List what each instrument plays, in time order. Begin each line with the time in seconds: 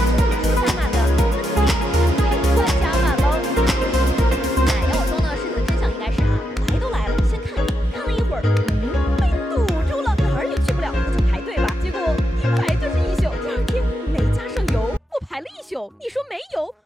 Already playing: sub bass A#1, supersaw synth F3 G#3 B3 D#4, grand piano B3 D#4 G#4 A#4 B4
0.06 muted clean electric guitar stroke, shaker
0.18 analog synth lead A#4, muted clean electric guitar stroke, kick, closed hi-hat, shaker
0.31 clean electric guitar G#3 B3 D#4 A#4, grand piano B3 D#4 G#4 A#4 B4, shaker
0.43 sub bass G#1, clean electric guitar G#3 B3 D#4 A#4, open hi-hat, shaker
0.56 analog synth lead B4, muted clean electric guitar stroke, shaker
0.68 sub bass B1, kick, snare, clap, closed hi-hat, shaker
0.81 grand piano B3 D#4 G#4 A#4 B4, muted clean electric guitar stroke, shaker
0.93 sub bass C#2, supersaw synth C#3 F3 G#3 F4, clean electric guitar G#3 C#4 F4 G#4, grand piano G#3 C#4 F4 G#4 C#5, open hi-hat, shaker
1.06 muted clean electric guitar stroke, shaker
1.18 clean electric guitar G#3 C#4 F4 G#4, analog synth lead A#4, kick, closed hi-hat, shaker
1.31 grand piano G#3 C#4 F4 G#4 C#5, muted clean electric guitar stroke, shaker
1.43 muted clean electric guitar stroke, open hi-hat, shaker
1.56 sub bass C#2, clean electric guitar G#3 C#4 F4 G#4, analog synth lead G#4, shaker
1.68 analog synth lead A#4, kick, snare, clap, closed hi-hat, shaker
1.81 grand piano G#3 C#4 F4 G#4 C#5, clean electric guitar G#3 C#4 F4 G#4, shaker
1.93 sub bass D#2, clean electric guitar G#3 C#4 F4 G#4, analog synth lead A#4, open hi-hat, shaker
2.06 muted clean electric guitar stroke, shaker
2.18 analog synth lead G#4, muted clean electric guitar stroke, kick, closed hi-hat, shaker
2.31 grand piano G#3 C#4 F4 G#4 C#5, clean electric guitar G#3 C#4 F4 G#4, shaker
2.43 sub bass C#2, clean electric guitar G#3 C#4 F4 G#4, open hi-hat, shaker
2.57 analog synth lead A#4, shaker
2.68 sub bass C#2, analog synth lead C#5, muted clean electric guitar stroke, kick, snare, clap, closed hi-hat, shaker
2.81 grand piano G#3 C#4 F4 G#4 C#5, clean electric guitar G#3 C#4 F4 G#4, shaker
2.93 sub bass A#1, clean electric guitar A#3 C#4 F4 C5, supersaw synth A#3 C5, grand piano C4 C#4 F4 A#4 C5, analog synth lead C5, open hi-hat, shaker
3.06 muted clean electric guitar stroke, shaker
3.18 sub bass A#1, clean electric guitar A#3 C#4 F4 C5, analog synth lead C5, kick, closed hi-hat, shaker
3.31 grand piano C4 C#4 F4 A#4 C5, muted clean electric guitar stroke, shaker
3.43 muted clean electric guitar stroke, open hi-hat, shaker
3.56 sub bass A#1, clean electric guitar A#3 C#4 F4 C5, analog synth lead A#4, shaker
3.68 analog synth lead C5, kick, snare, clap, closed hi-hat, shaker
3.81 clean electric guitar A#3 C#4 F4 C5, grand piano C4 C#4 F4 A#4 D#5, shaker
3.93 sub bass C2, clean electric guitar A#3 C#4 F4 C5, analog synth lead C5, open hi-hat, shaker
4.07 muted clean electric guitar stroke, shaker
4.18 sub bass A#1, analog synth lead A#4, muted clean electric guitar stroke, kick, closed hi-hat, shaker
4.31 clean electric guitar A#3 C#4 F4 C5, grand piano C4 C#4 F4 A#4 C5, shaker
4.43 sub bass C#2, clean electric guitar A#3 C#4 F4 C5, open hi-hat, shaker
4.57 sub bass C#2, analog synth lead C5, muted clean electric guitar stroke, shaker
4.68 kick, snare, clap, closed hi-hat, shaker
4.81 sub bass D#2, grand piano C4 C#4 F4 A#4 C5, muted clean electric guitar stroke, shaker
4.93 sub bass F#1, clean electric guitar A#3 C#4 F4 C5, open hi-hat, shaker
5.06 muted clean electric guitar stroke, shaker
5.18 sub bass G#1, kick
5.31 grand piano B3 D#4 G#4 A#4
5.57 sub bass G#1
5.68 grand piano B3 D#4 G#4 A#4, finger snap, kick
5.82 sub bass A#1
6.07 sub bass G#1
6.18 sub bass G#2, grand piano B3 D#4 G#4 B4, kick
6.57 sub bass G#1, finger snap
6.68 sub bass G#2, grand piano B3 D#4 G#4 A#4, finger snap, kick
6.93 sub bass G#1
7.06 sub bass F#1, grand piano B3 D#4 G#4 A#4
7.18 sub bass G#1, kick
7.56 sub bass G#1, grand piano B3 D#4 G#4 C#5
7.68 finger snap, kick
7.82 sub bass A#1
7.93 grand piano B3 D#4 G#4 A#4
8.07 sub bass G#1
8.18 kick
8.32 sub bass G#1
8.43 sub bass G#2, grand piano B3 D#4 G#4 A#4
8.57 finger snap
8.68 sub bass G#2, grand piano D#5, finger snap, kick
8.81 grand piano B3 D#4 G#4 A#4
8.93 sub bass C#2, grand piano C#4 F4 G#4 C#5 G#5
9.07 sub bass C2
9.19 sub bass C#2, kick
9.32 grand piano C#4 F4 G#4 D#5
9.57 sub bass C#2
9.68 grand piano C#4 F4 G#4 C5, finger snap, kick
9.82 sub bass D#2
10.07 sub bass C#2
10.18 sub bass C#3, grand piano C#4 F4 G#4 C#5, kick
10.57 sub bass C#2, finger snap
10.68 sub bass C#3, grand piano C#4 F4 G#4 C#5, finger snap, kick
10.93 sub bass A#1, grand piano C#4 F4 A#4 C5
11.07 sub bass G#1
11.19 sub bass A#1, kick
11.57 sub bass A#1, grand piano C#4 F4 A#4 C5
11.69 finger snap, kick
11.82 sub bass C2
11.93 grand piano C#4 F4 A#4 C5
12.07 sub bass A#1
12.18 kick
12.32 sub bass A#1
12.43 sub bass A#2, grand piano C#4 F4 A#4 C5
12.57 finger snap
12.68 sub bass A#2, finger snap, kick
12.81 grand piano C#4 F4 A#4 D#5
12.93 sub bass D#2
13.07 sub bass F#1
13.18 sub bass G#1, kick
13.31 grand piano B3 D#4 G#4 A#4
13.57 sub bass G#1
13.68 grand piano B3 D#4 G#4 A#4, finger snap, kick
13.82 sub bass A#1
14.07 sub bass G#1
14.18 sub bass G#2, grand piano B3 D#4 G#4 A#4, kick
14.57 sub bass G#1, finger snap
14.68 sub bass G#2, grand piano B3 D#4 G#4 A#4, finger snap, kick
14.94 sub bass G#1